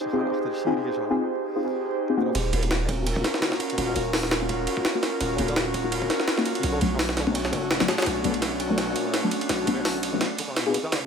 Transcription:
Already playing: analog synth pad D#4 G4 G#4 C5
0.13 synth stab C4 D#4 F4 G#4
0.67 synth stab C4 D#4 F4 G#4
1.10 synth stab C4 D#4 F4 G#4
1.56 synth stab C4 D#4 F4 G#4
1.64 analog synth pad D#4 G4 G#4 C5
2.09 synth stab C4 D#4 F4 G#4
2.17 synth stab A#3 C#4 D#4 F#4
2.35 808-style bass D#1, analog synth pad C#4 F4 F#4 A#4, kick, ride
2.53 808-style bass D#1, synth stab A#3 C#4 D#4 F#4, ride
2.63 analog synth pad C#4 F4 F#4 A#4, ride
2.71 snare, ride
2.89 kick, ride
2.98 synth stab A#3 C#4 D#4 F#4
3.07 ride
3.16 kick
3.24 snare, ride
3.34 snare
3.42 snare, ride
3.52 synth stab A#3 C#4 D#4, snare
3.60 ride
3.70 ride
3.78 808-style bass D#1, analog synth pad C#4 F4 F#4 A#4, kick, ride
3.96 808-style bass D#1, synth stab A#3 C#4 D#4 F#4, ride
4.05 analog synth pad C#4 F4 F#4 A#4
4.13 snare, open hi-hat
4.23 snare
4.31 snare, ride
4.41 synth stab A#3 C#4 D#4 F#4
4.49 kick, ride
4.67 ride
4.77 kick
4.85 snare, ride
4.95 synth stab A#3 C#4 D#4 F#4
5.03 snare, ride
5.21 808-style bass D#1, analog synth pad C#4 F4 F#4 A#4, kick, ride
5.38 808-style bass D#1, synth stab A#3 C#4 D#4 F#4, ride
5.48 analog synth pad C#4 F4 F#4 A#4, ride
5.56 snare, ride
5.74 kick, ride
5.84 synth stab A#3 C#4 D#4 F#4
5.92 ride
6.02 kick
6.10 snare, ride
6.20 snare
6.28 snare, ride
6.38 synth stab A#3 C#4 D#4 F#4, snare
6.46 ride
6.55 ride
6.63 808-style bass B1, analog synth pad A3 C#4 D4 F#4, kick, ride
6.81 808-style bass B1, synth stab F#3 A3 B3 D4, ride
6.91 analog synth pad A3 C#4 D4 F#4
6.99 snare, open hi-hat
7.09 snare
7.17 snare, ride
7.27 synth stab F#3 A3 B3 D4, kick
7.35 ride
7.45 snare
7.53 808-style bass F#1, kick, ride
7.71 snare, ride
7.80 808-style bass F#1, synth stab F#3 A3 B3 D4, snare, ride
7.88 snare, ride
7.98 snare, ride
8.02 snare, ride
8.06 808-style bass B1, analog synth pad A3 C#4 D4 F#4, snare, ride
8.24 808-style bass B1, synth stab F#3 A3 B3 D4, ride
8.34 analog synth pad A3 C#4 D4 F#4, ride
8.42 snare, ride
8.60 ride
8.70 synth stab F#3 A3 B3 D4
8.78 snare, ride
8.96 ride
9.14 snare, ride
9.23 synth stab F#3 A3 B3 D4
9.31 ride
9.41 ride
9.49 808-style bass B1, analog synth pad A3 C#4 D4 F#4, snare, ride
9.67 808-style bass B1, synth stab F#3 A3 B3 D4, ride
9.77 analog synth pad A3 C#4 D4 F#4
9.85 snare, open hi-hat
10.03 ride
10.13 synth stab F#3 A3 B3 D4
10.21 snare, ride
10.39 ride
10.57 snare, ride
10.66 synth stab C4 D#4 F4 G#4
10.74 ride
10.92 808-style bass F1, analog synth pad D#4 G4 G#4 C5, snare, ride

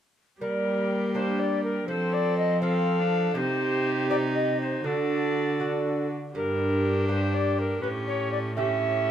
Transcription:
0.41 lute G3, cello G3, viola A#3 G4, recorder A#4
1.14 lute A#3 D4 G4, recorder C5
1.39 recorder D5
1.63 recorder A#4
1.88 lute F3, cello F3, viola C4 A4, recorder C5
2.13 recorder D5
2.37 recorder D#5
2.61 lute C4 F4 A4, viola C4 A4, recorder F5
3.00 viola D4
3.35 lute C3, cello C3, viola D#4 G4, recorder C5
4.09 lute C4 D#4 G4, recorder D5
4.35 recorder D#5
4.60 recorder C5
4.84 lute D3, cello D3, viola D4 F#4, recorder A4
5.60 lute D4 F#4
6.33 cello G2, lute G2, viola D4 G4, recorder A#4
7.08 lute A#3 D4 G4, recorder C5
7.34 recorder D5
7.58 recorder A#4
7.81 cello A2, lute A2, viola C#4 G4, recorder B4
8.07 recorder C#5
8.32 recorder D5
8.55 lute A3 C#4 G4, viola C#4 G4, recorder E5

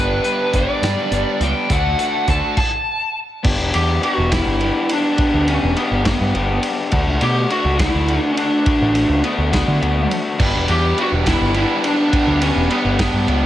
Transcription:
Already playing: picked electric bass G1, overdriven electric guitar G3 B3 D4 G4 B4, lead electric guitar B4
0.24 overdriven electric guitar B3 D4 G4 B4, closed hi-hat
0.53 picked electric bass G1, overdriven electric guitar G3 B3 D4 G4 B4, lead electric guitar D5, kick, closed hi-hat
0.82 picked electric bass G2, overdriven electric guitar G3 B3 D4 G4 B4, snare, closed hi-hat
1.11 picked electric bass G1, overdriven electric guitar G3 B3 D4 G4 B4, closed hi-hat
1.40 picked electric bass C#2, overdriven electric guitar D4 G4, lead electric guitar G5, closed hi-hat
1.69 picked electric bass D2, overdriven electric guitar D3 A3 D4 F#4 A4, lead electric guitar F#5, kick, closed hi-hat
1.98 overdriven electric guitar D4 F#4 A4, closed hi-hat
2.27 picked electric bass D2, overdriven electric guitar D3 A3 D4 F#4, lead electric guitar A5, kick, closed hi-hat
2.31 overdriven electric guitar A4
2.57 lead electric guitar A5, kick, crash
3.43 picked electric bass G1, overdriven electric guitar B3 D4 G4, kick, crash
3.59 picked electric bass E1
3.72 picked electric bass E2, overdriven electric guitar D4 G4, lead electric guitar G4, ride
4.01 overdriven electric guitar B3 D4 G4, lead electric guitar F#4, ride
4.18 picked electric bass E1
4.30 overdriven electric guitar B3 D4 G4, lead electric guitar E4, kick, snare, ride
4.47 picked electric bass G1
4.61 overdriven electric guitar B3 D4 G4, ride
4.89 lead electric guitar D4, ride
5.17 overdriven electric guitar B3 D4 G4, kick, ride
5.34 picked electric bass D2
5.47 lead electric guitar C#4, overdriven electric guitar D4 G4, ride
5.63 picked electric bass E1
5.77 overdriven electric guitar B3 D4 G4, lead electric guitar B3, ride
5.91 picked electric bass G1
6.05 lead electric guitar B3, overdriven electric guitar B3 D4 G4, kick, snare, ride
6.21 picked electric bass G2
6.34 picked electric bass G1, overdriven electric guitar B3 D4 G4, ride
6.63 ride
6.91 picked electric bass D2, overdriven electric guitar A3 D4 F#4, kick, ride
7.07 picked electric bass C#2
7.21 picked electric bass B2, overdriven electric guitar D4 F#4, lead electric guitar G4, ride
7.49 overdriven electric guitar A3 D4 F#4, lead electric guitar F#4, ride
7.64 picked electric bass C#2
7.78 overdriven electric guitar A3 D4 F#4, lead electric guitar E4, kick, snare, ride
7.94 picked electric bass D2
8.08 overdriven electric guitar A3 D4 F#4, ride
8.20 lead electric guitar D4
8.31 lead electric guitar C#4
8.37 lead electric guitar D4, ride
8.66 overdriven electric guitar A3 D4 F#4, kick, ride
8.81 picked electric bass A1
8.95 overdriven electric guitar D4 F#4, ride
9.09 picked electric bass C#2
9.23 overdriven electric guitar A3 D4 F#4, lead electric guitar B3, ride
9.38 picked electric bass D2
9.51 overdriven electric guitar A3 D4 F#4, lead electric guitar B3, kick, snare, ride
9.68 picked electric bass D3
9.81 picked electric bass D2, overdriven electric guitar A3 D4 F#4, ride
10.11 ride
10.39 picked electric bass G1, overdriven electric guitar G3 B3 D4 G4 B4, kick, crash
10.55 picked electric bass E1
10.68 picked electric bass E2, overdriven electric guitar B3 D4 G4 B4, lead electric guitar G4, ride
10.97 overdriven electric guitar G3 B3 D4 G4 B4, lead electric guitar F#4, ride
11.12 picked electric bass E1
11.26 overdriven electric guitar B3 D4 G4 B4, lead electric guitar E4, kick, snare, ride
11.41 picked electric bass G1
11.54 overdriven electric guitar G3 B3 D4 G4 B4, lead electric guitar E4, ride
11.83 overdriven electric guitar B3 D4 B4, lead electric guitar D4, ride
12.12 overdriven electric guitar G3 B3 D4 G4 B4, kick, ride
12.27 picked electric bass D2
12.41 overdriven electric guitar B3 D4 G4 B4, lead electric guitar C#4, ride
12.56 picked electric bass E1
12.69 overdriven electric guitar G3 B3 D4 G4 B4, lead electric guitar B3, ride
12.85 picked electric bass G1
12.98 overdriven electric guitar B3 D4 G4 B4, lead electric guitar B3, kick, snare, ride
13.13 picked electric bass G2
13.26 picked electric bass C#2, overdriven electric guitar G3 B3 D4 G4 B4, ride

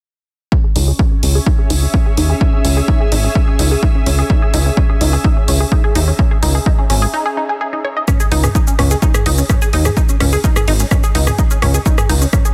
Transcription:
0.52 synth arpeggio sound C#4, ambient pad C#4, kick
0.64 synth arpeggio sound G#4
0.76 analog synth bass C#2, synth arpeggio sound D#4, open hi-hat
0.88 synth arpeggio sound G#4, ambient pad G#4
0.99 synth arpeggio sound D#4, kick
1.04 ambient pad E5
1.12 synth arpeggio sound C#4
1.23 analog synth bass C#2, synth arpeggio sound C#4, open hi-hat
1.35 synth arpeggio sound G#4
1.47 synth arpeggio sound D#4, kick
1.59 synth arpeggio sound G#4
1.70 analog synth bass C#2, synth arpeggio sound D#4, open hi-hat
1.82 synth arpeggio sound C#4
1.94 synth arpeggio sound C#4, kick
2.06 synth arpeggio sound G#4
2.17 analog synth bass D#2, synth arpeggio sound D#4, open hi-hat
2.30 synth arpeggio sound G#4
2.41 synth arpeggio sound D#4, kick
2.53 synth arpeggio sound C#4
2.65 analog synth bass C#2, synth arpeggio sound C#4, open hi-hat
2.77 synth arpeggio sound G#4
2.88 synth arpeggio sound D#4, kick
3.01 synth arpeggio sound G#4
3.12 analog synth bass G#1, synth arpeggio sound D#4, open hi-hat
3.24 synth arpeggio sound C#4
3.35 synth arpeggio sound C#4, kick
3.48 synth arpeggio sound G#4
3.59 analog synth bass C#2, synth arpeggio sound D#4, open hi-hat
3.71 synth arpeggio sound G#4
3.83 synth arpeggio sound D#4, kick
3.95 synth arpeggio sound C#4
4.06 analog synth bass C#2, synth arpeggio sound C#4, open hi-hat
4.19 synth arpeggio sound G#4
4.30 synth arpeggio sound D#4, kick
4.42 synth arpeggio sound G#4
4.54 analog synth bass C#2, synth arpeggio sound D#4, open hi-hat
4.66 synth arpeggio sound C#4
4.77 synth arpeggio sound C#4, kick
4.90 synth arpeggio sound G#4
5.01 analog synth bass C#2, synth arpeggio sound D#4, open hi-hat
5.13 synth arpeggio sound G#4
5.24 synth arpeggio sound D#4, kick
5.37 synth arpeggio sound C#4
5.48 analog synth bass C#2, synth arpeggio sound C#4, open hi-hat
5.60 synth arpeggio sound G#4
5.72 synth arpeggio sound D#4, kick
5.84 synth arpeggio sound G#4
5.95 analog synth bass D#2, synth arpeggio sound D#4, open hi-hat
6.08 synth arpeggio sound C#4
6.19 synth arpeggio sound C#4, kick
6.31 synth arpeggio sound G#4
6.43 analog synth bass C#2, synth arpeggio sound D#4, open hi-hat
6.55 synth arpeggio sound G#4
6.66 synth arpeggio sound D#4, kick
6.78 synth arpeggio sound C#4
6.90 analog synth bass G#1, synth arpeggio sound C#4, open hi-hat
7.02 synth arpeggio sound G#4
7.14 synth arpeggio sound D#4
7.26 synth arpeggio sound G#4
7.37 synth arpeggio sound D#4
7.49 synth arpeggio sound G#4
7.61 synth arpeggio sound G#4
7.73 synth arpeggio sound D#4
7.84 synth arpeggio sound C#5
7.97 synth arpeggio sound D#5
8.08 synth arpeggio sound C#4, kick, cross-stick, mid tom, shaker
8.20 synth arpeggio sound G#4, shaker
8.31 analog synth bass C#2, synth arpeggio sound D#4, open hi-hat
8.44 synth arpeggio sound G#4, cross-stick, mid tom, shaker
8.55 synth arpeggio sound D#4, kick, shaker
8.67 synth arpeggio sound C#4, shaker
8.79 analog synth bass C#2, synth arpeggio sound C#4, cross-stick, mid tom, open hi-hat
8.91 synth arpeggio sound G#4, shaker
9.02 synth arpeggio sound D#4, kick, shaker
9.14 synth arpeggio sound G#4, cross-stick, mid tom, shaker
9.26 analog synth bass C#2, synth arpeggio sound D#4, open hi-hat
9.38 synth arpeggio sound C#4, shaker
9.50 synth arpeggio sound C#4, kick, cross-stick, mid tom, shaker
9.62 synth arpeggio sound G#4, shaker
9.73 analog synth bass D#2, synth arpeggio sound D#4, open hi-hat
9.85 synth arpeggio sound G#4, cross-stick, mid tom, shaker
9.97 synth arpeggio sound D#4, kick, shaker
10.09 synth arpeggio sound C#4, shaker
10.20 analog synth bass C#2, synth arpeggio sound C#4, cross-stick, mid tom, open hi-hat
10.33 synth arpeggio sound G#4, shaker
10.44 synth arpeggio sound D#4, kick, shaker
10.56 synth arpeggio sound G#4, cross-stick, mid tom, shaker
10.68 analog synth bass G#1, synth arpeggio sound D#4, open hi-hat
10.80 synth arpeggio sound C#4, shaker
10.91 synth arpeggio sound C#4, kick, cross-stick, mid tom, shaker
11.03 synth arpeggio sound G#4, shaker
11.15 analog synth bass C#2, synth arpeggio sound D#4, open hi-hat
11.27 synth arpeggio sound G#4, cross-stick, mid tom, shaker
11.39 synth arpeggio sound D#4, kick, shaker
11.51 synth arpeggio sound C#4, shaker
11.62 analog synth bass C#2, synth arpeggio sound C#4, cross-stick, mid tom, open hi-hat
11.74 synth arpeggio sound G#4, shaker
11.86 synth arpeggio sound D#4, kick, shaker
11.98 synth arpeggio sound G#4, cross-stick, mid tom, shaker
12.09 analog synth bass C#2, synth arpeggio sound D#4, open hi-hat
12.22 synth arpeggio sound C#4, shaker
12.33 synth arpeggio sound C#4, kick, cross-stick, mid tom, shaker
12.45 synth arpeggio sound G#4, shaker

